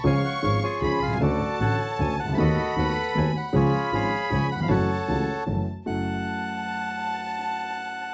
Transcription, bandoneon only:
\new Staff \with { instrumentName = "Bandoneon" } { \time 3/4 \key fis \minor \tempo 4 = 155 << { gis''8 fis''8 eis''8 cis''4 eis''8 | d''4 fis''4 gis''8 fis''8 | dis''4 fis''4 gis''8 fis''8 | cis''4 eis''4 gis''8 fis''16 eis''16 |
fis''2 r4 | fis''2.~ | fis''2. | } \\ { <cis'' eis''>4. <eis' gis'>4. | <fis' a'>4 <a' cis''>4. r8 | <fis' a'>4 <a' b'>4. r8 | <eis' gis'>4 <gis' cis''>4. r8 |
<a' cis''>2 r4 | r2. | r2. | } >> }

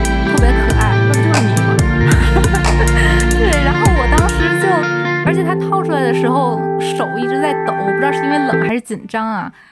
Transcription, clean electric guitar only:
\new Staff \with { instrumentName = "Clean electric guitar" } { \time 4/4 \key a \phrygian \tempo 4 = 138 <g' a' g''>8 g'8 a'8 g''8 g'8 a'8 g''8 g'8 | f'8 bes'8 f''8 f'8 bes'8 f''8 f'4 | f''8 f'8 bes'8 f''8 f'8 bes'8 f''8 f'8 | g'8 a'8 g''8 g'8 a'8 g''8 g'4 |
g''8 g'8 a'8 g''8 g'8 a'8 g''8 g'8 | }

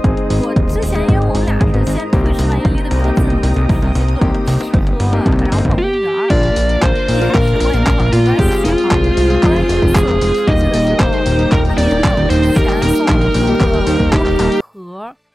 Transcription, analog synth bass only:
\new Staff \with { instrumentName = "Analog synth bass" } { \clef bass \time 4/4 \key ees \major \tempo 4 = 115 aes,,16 r16 aes,,16 r16 ees,,8 ees,,8 aes,,8 aes,,16 aes,,16 aes,,16 aes,,16 aes,,16 r16 | c,8 c,8 c,16 r16 c,8 c,8 c,16 c,16 c,16 c,16 c,8 | c,16 r16 c,16 r16 g,,8 g,,8 c,8 g,,16 g,,16 r4 | bes,,8 bes,,8 bes,,16 r16 bes,,8 bes,,8 bes,,16 bes,,16 bes,,16 bes,,16 bes,,8 |
f,,16 r16 f,,16 r16 c,8 c,8 f,,8 f,,16 f,,16 f,,16 f,,16 f,,16 r16 | ees,,8 ees,,8 ees,,16 r16 ees,,8 ees,,8 ees,,16 ees,,16 ees,,16 ees,,16 ees,,8 | ees,,16 r16 ees,,16 r16 bes,,8 bes,,8 ees,,8 ees,16 ees,16 ees,,16 ees,,16 ees,,16 r16 | }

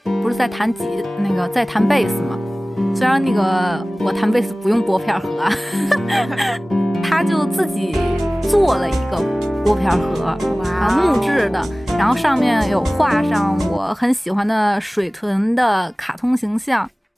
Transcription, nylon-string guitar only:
\new Staff \with { instrumentName = "Nylon-string guitar" } { \time 4/4 \key f \major \tempo 4 = 122 << { <d' f' bes'>4 r8 <d' f' bes'>4 <d' f' bes'>4 <g des' f'>8~ | <g des' f'>4. <g des' f'>4 <g des' f'>4. | <d' f' bes'>4 r8 <d' f' bes'>4 <d' f' bes'>4 <g des' f'>8~ | <g des' f'>4. <g des' f'>4 <g des' f'>4. |
<a e' g'>8 r8 <a e' g'>4 r8 <a e' g'>4. | <a ees' g'>8 r8 <a ees' g'>4 r8 <a ees' g'>4. | <f a d'>8 r8 <f a d'>4. <f a d'>4. | } \\ { g2 d2 | bes,2 f2 | g2 d2 | bes,2 f2 |
f2 c2 | f2 c2 | bes,2 f,2 | } >> }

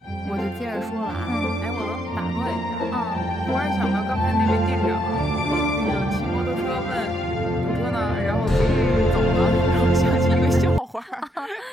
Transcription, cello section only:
\new Staff \with { instrumentName = "Cello section" } { \time 3/4 \key f \major \tempo 4 = 169 g4 f4 a4 | d'2 c'4 | bes2 a4 | g2. |
a4 f4 a4 | d'2 g4 | f2.~ | f2 r4 |
f2.~ | f2. | }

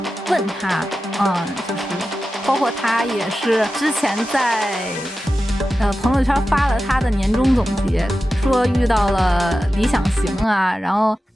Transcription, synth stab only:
\new Staff \with { instrumentName = "Synth stab" } { \time 4/4 \key c \dorian \tempo 4 = 138 <g d' g'>16 r8 <g d' g'>8 r8 <g d' g'>16 <g d' g'>16 r8 <g d' g'>8 r8 <g d' g'>16 | <g d' g'>16 r8 <g d' g'>16 <g d' g'>16 r8 <g d' g'>16 <g d' g'>16 r8 <g d' g'>16 <g d' g'>16 r8 <g d' g'>16 | <g d' g'>16 r16 <g d' g'>16 r16 <g d' g'>16 r16 <g d' g'>16 r16 <g d' g'>16 r16 <g d' g'>16 r4 r16 | <g d' g'>16 r8 <g d' g'>8 r8 <g d' g'>16 r8 <g d' g'>8 r16 <g d' g'>16 r8 |
<g d' g'>16 r8 <g d' g'>8 r8 <g d' g'>16 r8 <g d' g'>8 r16 <g d' g'>16 r8 | <g d' g'>16 r8 <g d' g'>8 r8 <g d' g'>16 r8 <g d' g'>8 r16 <g d' g'>16 r8 | }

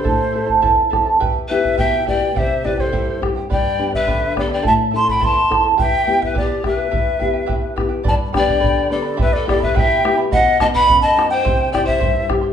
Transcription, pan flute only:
\new Staff \with { instrumentName = "Pan flute" } { \time 2/4 \key e \minor \tempo 4 = 105 a'4~ a'16 r8. | r8 b'8 e''8 d''8 | c''8 b'16 a'8. r8 | d''8. b'8. a'16 d''16 |
e''8 a''16 g''16 a''8. r16 | e''8. b'16 g'8 b'8~ | b'4. r8 | d''8 d''4 a'8 |
b'16 a'16 a'16 b'16 e''8. r16 | dis''8 dis''16 fis''8 dis''8 c''16~ | c''8 d''16 c''8. r8 | }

